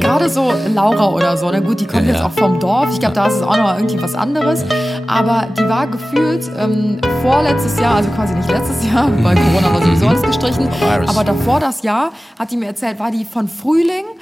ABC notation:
X:1
M:4/4
L:1/16
Q:"Swing 16ths" 1/4=103
K:E
V:1 name="Synth pluck"
c2 z d z2 d z c3 z4 z | A2 z A z2 =c z d3 z3 e z | d2 z e z2 e z3 B z4 z | B z B B z A G z3 B z4 z |
G z G A z B A z3 G z4 z |]
V:2 name="Marimba"
[E,CG] z2 [E,CG]3 [E,CG]2 z2 [E,CG] z2 [E,CG] z2 | [=C,B,A] z2 [C,B,A]3 [C,B,A]2 z2 [C,B,A] z3 [C,B,A] z | [=C,B,A] z2 [C,B,A]3 [C,B,A]2 z2 [C,B,A] z2 [C,B,A] z2 | [E,CG] z2 [E,CG]3 [E,CG]2 z2 [E,CG] z3 [E,CG] z |
[E,CG] z2 [E,CG]3 [E,CG]2 z2 [E,CG] z2 [E,CG] z2 |]
V:3 name="Grand piano" clef=bass
z16 | z16 | z16 | E,,,3 G,,,3 E,,,2 E,,,3 E,,,3 F,,,2 |
E,,,3 G,,,3 E,,,2 E,,,3 E,,,3 F,,,2 |]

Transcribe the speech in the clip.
gerade so Laura oder so, na gut, die kommt Ja, jetzt ja. auch vom Dorf. Ich glaube, da ist es auch noch irgendwie was anderes. Aber die war gefühlt ähm, vorletztes Jahr, also quasi nicht letztes Jahr, weil Corona war sowieso alles gestrichen. Mhm. Aber davor das Jahr, hat die mir erzählt, war die von Frühling